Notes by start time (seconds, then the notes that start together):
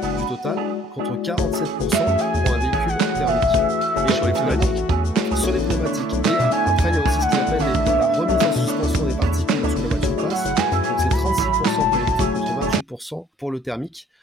Already playing: G#3 E4 F#4 D5 F#5
0.02 F#1 F#3 B3 D4 G#4, open hi-hat, shaker
0.17 F#3 B3 D4 B4, shaker
0.44 G#3 E4 F#4 D5, muted clean electric guitar stroke
0.56 F#3 B3 D4 G#4
0.72 muted clean electric guitar stroke
0.83 muted clean electric guitar stroke
0.98 F#3 G#3 B3 D4 E4 F#4 G#4 D5
1.11 muted clean electric guitar stroke
1.26 muted clean electric guitar stroke
1.38 F#1 E3 A3 E4 F#4 G#4 C#5, muted clean electric guitar stroke, kick, closed hi-hat, shaker
1.53 E3 A3 C#4 G#4, shaker
1.65 E3 A3 C#4 G#4, closed hi-hat
1.80 F#1 A3 E4 F#4 G#4 B4, muted clean electric guitar stroke, shaker
1.91 F#2 A3 E4 F#4 G#4 C#5 E5, muted clean electric guitar stroke, snare, clap, closed hi-hat, shaker
2.07 F#2 E3 A3 C#4 A4, shaker
2.18 E3 A3 C#4 G#4 G#5, closed hi-hat, shaker
2.33 E2, muted clean electric guitar stroke, shaker
2.46 C#2, kick, closed hi-hat, shaker
2.61 muted clean electric guitar stroke, shaker
2.73 A1 E3 A3 C#4 G#4, kick, closed hi-hat
2.88 F#5, muted clean electric guitar stroke, shaker
3.00 A3 E4 F#4 G#4 C#5, muted clean electric guitar stroke, snare, clap, closed hi-hat, shaker
3.15 E1, muted clean electric guitar stroke, shaker
3.27 F#1 E3 A3 C#4 G#4 E5, open hi-hat, shaker
3.42 E1, muted clean electric guitar stroke, kick, shaker
3.53 F#1 E3 A3 C#4 E4 F#4 G#4 B4, kick, closed hi-hat, shaker
3.69 muted clean electric guitar stroke, shaker
3.81 muted clean electric guitar stroke, closed hi-hat
3.96 F#1 E3 A3 C#4 E4 F#4 G#4 C#5, shaker
4.08 F#2 A3 E4 F#4 G#4 B4, muted clean electric guitar stroke, snare, clap, closed hi-hat, shaker
4.23 F#2, muted clean electric guitar stroke, shaker
4.34 E3 A3 C#4 G#4, closed hi-hat, shaker
4.50 C#2 E3 A3 C#4 A4, shaker
4.62 A1, kick, closed hi-hat, shaker
4.77 muted clean electric guitar stroke, shaker
4.89 E2 E3 A3 C#4 G#4, kick, closed hi-hat
5.04 muted clean electric guitar stroke, shaker
5.16 A3 E4 F#4 G#4 C#5, muted clean electric guitar stroke, snare, clap, closed hi-hat, shaker
5.31 C#2 E3 A3 C#4 G#4, shaker
5.43 B1 D3 B3 D4 E4 A4 C#5, muted clean electric guitar stroke, open hi-hat, shaker
5.58 A1, muted clean electric guitar stroke, shaker
5.70 B1, muted clean electric guitar stroke, kick, closed hi-hat, shaker
5.85 D4 E4 A4 C#5, shaker
5.97 D4 E4 A4 C#5, closed hi-hat
6.12 B1 B3 D4 E4 A4 C#5, muted clean electric guitar stroke, shaker
6.24 B2 B3 D4 E4 A4 D5 E5, muted clean electric guitar stroke, snare, clap, closed hi-hat, shaker
6.39 B2 D4 E4 A4 D5, closed hi-hat, shaker
6.51 D4 E4 A4 C#5 G#5, closed hi-hat, shaker
6.66 F#2, muted clean electric guitar stroke, shaker
6.78 E2, kick, closed hi-hat, shaker
6.93 muted clean electric guitar stroke, shaker
7.06 C#2 D4 E4 A4 C#5, kick, closed hi-hat
7.20 F#5, muted clean electric guitar stroke, shaker
7.32 B3 D4 E4 A4 D5, muted clean electric guitar stroke, snare, clap, closed hi-hat, shaker
7.47 A1, muted clean electric guitar stroke, shaker
7.59 G#1 D4 E4 A4 C#5 E5, open hi-hat, shaker
7.74 A1, muted clean electric guitar stroke, kick, shaker
7.86 B1 B3 D4 E4 A4 B4 C#5, kick, closed hi-hat, shaker
8.02 muted clean electric guitar stroke, shaker
8.13 muted clean electric guitar stroke, closed hi-hat
8.28 B1 B3 D4 E4 A4 C#5 E5, shaker
8.39 B2 B3 D4 E4 A4 C#5, muted clean electric guitar stroke, snare, clap, closed hi-hat, shaker
8.55 B2, muted clean electric guitar stroke, closed hi-hat, shaker
8.67 D4 E4 A4 C#5, open hi-hat, shaker
8.82 D2 D4 E4 A4 D5, shaker
8.95 B1, kick, closed hi-hat, shaker
9.10 muted clean electric guitar stroke, shaker
9.22 E2 D4 E4 A4 C#5, kick, closed hi-hat
9.37 muted clean electric guitar stroke, shaker
9.48 B3 D4 E4 A4 C#5, muted clean electric guitar stroke, snare, clap, closed hi-hat, shaker
9.63 D2 D4 E4 A4 C#5, shaker
9.75 F#1, muted clean electric guitar stroke, open hi-hat, shaker
9.90 E1, muted clean electric guitar stroke, kick, shaker
10.03 F#1 A2 F#3 A3 E4 F#4 G#4 C#5, muted clean electric guitar stroke, kick, closed hi-hat, shaker
10.18 A3 E4 G#4 C#5, shaker
10.29 A3 E4 G#4 C#5 F#5, closed hi-hat
10.45 F#1 A3 E4 F#4 G#4 C#5, muted clean electric guitar stroke, closed hi-hat, shaker
10.56 F#2 A3 E4 F#4 G#4 B4 G#5, muted clean electric guitar stroke, snare, clap, closed hi-hat, shaker
10.72 F#2 A3 E4 G#4 E5, closed hi-hat, shaker
10.84 A3 E4 G#4 C#5, closed hi-hat, shaker
10.99 E2, shaker
11.11 C#2 B5, kick, closed hi-hat, shaker
11.25 muted clean electric guitar stroke, shaker
11.38 A1 A3 E4 G#4 C#5, kick, closed hi-hat
11.53 muted clean electric guitar stroke, shaker
11.64 G#3 A3 E4 F#4 C#5 A5, muted clean electric guitar stroke, snare, clap, closed hi-hat, shaker
11.80 E1, muted clean electric guitar stroke, shaker
11.92 F#1 A3 E4 G#4 C#5, open hi-hat, shaker
12.07 E1, muted clean electric guitar stroke, kick, shaker
12.19 F#1 A3 E4 F#4 G#4 C#5 G#5, kick, closed hi-hat, shaker
12.34 muted clean electric guitar stroke, shaker
12.46 muted clean electric guitar stroke, closed hi-hat
12.61 F#1 A3 E4 F#4 G#4 C#5, closed hi-hat, shaker
12.66 A5
12.73 F#2 A3 E4 F#4 G#4 C#5 G#5, muted clean electric guitar stroke, snare, clap, closed hi-hat, shaker